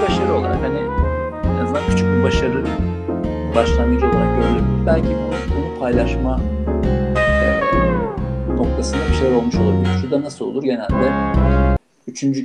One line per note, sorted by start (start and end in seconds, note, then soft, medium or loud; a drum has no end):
0.00 0.51 F3 loud
0.00 0.50 C4 medium
0.00 0.50 D#4 loud
0.00 0.15 G4 medium
0.00 0.50 G#4 loud
0.08 0.53 F2 medium
0.08 0.40 F3 soft
0.08 1.35 F3 medium
0.08 1.35 G#3 medium
0.08 0.41 C4 medium
0.08 1.36 C4 medium
0.08 1.36 D#4 medium
0.08 0.42 D#4 soft
0.08 1.36 F4 medium
0.08 0.42 G#4 medium
0.14 0.41 G#4 medium
0.42 0.60 F#4 medium
0.53 0.97 C#2 medium
0.53 0.85 F3 medium
0.53 0.86 C4 medium
0.53 0.86 D#4 medium
0.53 0.86 G#4 medium
0.58 0.90 A#4 medium
0.88 1.05 B4 medium
0.98 1.42 D#2 medium
0.98 1.30 F3 soft
0.98 1.31 C4 soft
0.98 1.31 D#4 soft
0.98 1.32 G#4 soft
1.03 1.31 C5 medium
1.31 1.50 D#4 medium
1.43 1.87 F2 medium
1.43 1.75 F3 medium
1.43 1.75 C4 medium
1.43 1.76 D#4 medium
1.43 1.76 G#4 medium
1.49 1.76 G#4 medium
1.75 2.32 F#3 loud
1.75 2.32 C4 medium
1.75 2.32 D#4 medium
1.75 2.80 A#4 loud
1.75 2.32 A#4 loud
1.88 2.32 F#2 medium
1.88 2.20 C3 medium
1.88 2.21 F#3 soft
1.88 2.21 A#3 medium
1.88 2.22 D#4 medium
2.33 2.77 D#2 medium
2.33 2.65 C3 medium
2.33 2.66 F#3 medium
2.33 2.66 A#3 medium
2.33 2.66 D#4 medium
2.63 2.77 F3 medium
2.63 2.75 F3 medium
2.63 2.77 A3 medium
2.63 2.77 C4 medium
2.63 2.75 C4 medium
2.63 2.78 D#4 medium
2.63 2.75 D#4 medium
2.63 2.78 F4 medium
2.63 2.75 A4 loud
2.78 3.22 F2 medium
2.78 3.10 F3 soft
2.78 3.11 C4 soft
2.78 3.11 D#4 soft
2.78 3.12 A4 medium
3.08 3.22 F3 medium
3.08 3.22 A3 medium
3.08 3.23 C4 medium
3.08 3.23 D#4 medium
3.08 3.23 F4 medium
3.23 3.67 D#2 medium
3.23 3.55 F3 medium
3.23 3.55 C4 medium
3.23 3.56 D#4 medium
3.23 3.56 A4 medium
3.52 3.63 G#3 loud
3.52 3.64 C4 medium
3.52 3.63 C#4 medium
3.52 3.63 G#4 loud
3.57 3.97 A#4 medium
3.68 4.12 C#2 medium
3.68 4.00 A#3 soft
3.68 4.01 C#4 soft
3.68 4.01 G#4 soft
3.72 4.02 C5 soft
4.01 4.56 G#4 medium
4.12 4.57 A#1 loud
4.12 4.45 A#3 medium
4.12 4.46 C#4 medium
4.12 4.46 G#4 medium
4.12 4.46 C5 medium
4.41 4.53 G#3 medium
4.41 4.57 G#3 medium
4.41 4.58 A#3 medium
4.41 4.52 C4 medium
4.41 4.58 C4 medium
4.41 4.52 C#4 medium
4.41 4.52 A#4 loud
4.45 4.58 C#4 medium
4.45 4.58 F4 medium
4.58 5.02 C2 medium
4.58 4.90 A#3 soft
4.58 4.91 C#4 soft
4.58 4.92 G#4 soft
4.58 4.92 C5 medium
4.88 5.02 G#3 medium
4.88 5.02 A#3 medium
4.88 5.03 C4 medium
4.88 5.03 C#4 medium
4.88 5.03 F4 medium
5.03 5.47 C#2 medium
5.03 5.35 A#3 medium
5.03 5.35 C#4 medium
5.03 5.35 G#4 medium
5.03 5.36 C5 medium
5.32 5.43 F#3 loud
5.32 5.43 C#4 medium
5.32 5.43 D#4 medium
5.32 5.43 A#4 medium
5.48 5.92 D#2 medium
5.48 5.80 D#3 soft
5.48 5.80 C#4 soft
5.48 5.81 F#4 medium
5.48 5.81 A#4 medium
5.92 6.37 A#1 medium
5.92 6.25 D#3 medium
5.92 6.20 F#3 medium
5.92 6.20 A#3 medium
5.92 6.25 C#4 medium
5.92 6.21 C#4 medium
5.92 6.21 D#4 medium
5.92 6.21 F4 medium
5.92 6.25 F#4 medium
5.92 6.26 A#4 medium
6.38 6.82 D2 medium
6.38 6.70 D3 soft
6.38 6.70 G#3 soft
6.38 6.71 C4 medium
6.38 6.71 F#4 soft
6.66 6.81 F#3 medium
6.66 6.81 A3 medium
6.66 6.82 C4 medium
6.66 6.82 D4 medium
6.66 6.82 G#4 medium
6.83 7.27 C2 medium
6.83 7.15 D3 medium
6.83 7.16 G#3 medium
6.83 7.16 C4 medium
6.83 7.16 F#4 medium
7.15 7.72 G#3 loud
7.15 7.72 C#4 loud
7.15 7.72 F4 loud
7.15 7.71 C5 loud
7.15 7.57 D#5 loud
7.27 7.56 C#2 medium
7.27 7.60 C#3 soft
7.27 7.60 G#3 soft
7.27 7.61 C4 medium
7.27 7.61 F4 medium
7.58 8.16 C#5 medium
7.58 muted upright bass stroke soft
7.72 8.01 A#1 loud
7.72 8.05 C#3 medium
7.72 8.00 F3 medium
7.72 8.05 G#3 medium
7.72 8.00 C4 medium
7.72 8.06 C4 medium
7.72 8.00 C#4 medium
7.72 8.00 D#4 medium
7.72 8.06 F4 medium
7.72 8.01 G#4 medium
8.02 muted upright bass stroke soft
8.17 8.62 C2 medium
8.17 8.50 C#3 soft
8.17 8.50 G#3 soft
8.17 8.51 C4 medium
8.17 8.51 F4 medium
8.48 9.06 F3 medium
8.48 9.06 C4 medium
8.48 9.06 C#4 medium
8.48 9.06 D#4 medium
8.48 9.07 G#4 medium
8.63 9.07 C#2 medium
8.63 8.95 C#3 medium
8.63 8.95 G#3 medium
8.63 8.96 C4 medium
8.63 8.96 F4 medium
8.92 9.50 F#3 loud
8.92 9.51 C#4 medium
8.92 9.51 D#4 medium
8.92 9.50 A#4 loud
9.08 9.52 D#2 medium
9.08 9.40 D#3 soft
9.08 9.41 C#4 medium
9.08 9.41 F#4 medium
9.08 9.41 A#4 medium
9.53 9.97 F#2 medium
9.53 9.86 D#3 medium
9.53 9.80 F#3 medium
9.53 9.80 A#3 medium
9.53 9.81 C#4 medium
9.53 9.86 C#4 medium
9.53 9.81 D#4 medium
9.53 9.81 F4 medium
9.53 9.86 F#4 medium
9.53 9.86 A#4 medium
9.83 9.93 G#2 loud
9.83 9.94 F#3 medium
9.83 9.94 C4 loud
9.83 9.94 F4 medium
9.83 9.94 A#4 loud
10.89 11.33 C#2 loud
10.89 11.20 C#3 medium
10.89 11.31 F3 medium
10.89 11.31 G#3 medium
10.89 11.21 G#3 medium
10.89 11.32 G#3 medium
10.89 11.22 C4 medium
10.89 11.31 C#4 medium
10.89 11.32 F4 medium
10.89 11.22 F4 soft
10.89 11.32 C5 medium
10.89 11.32 C#5 medium
11.34 11.77 C2 medium
11.34 11.66 C#3 medium
11.34 11.76 G#3 medium
11.34 11.66 G#3 medium
11.34 11.67 C4 medium
11.34 11.76 C#4 medium
11.34 11.77 C#4 medium
11.34 11.76 F4 medium
11.34 11.67 F4 medium
11.34 11.77 G#4 medium
11.34 11.77 C5 medium
11.34 11.77 F5 medium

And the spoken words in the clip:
başarı olarak hani en azından küçük bir başarı başlangıcı olarak görülebilir. Belki bunu, bunu paylaşma e, noktasında bir şeyler olmuş olabilir. Şu da nasıl olur? Genelde üçüncü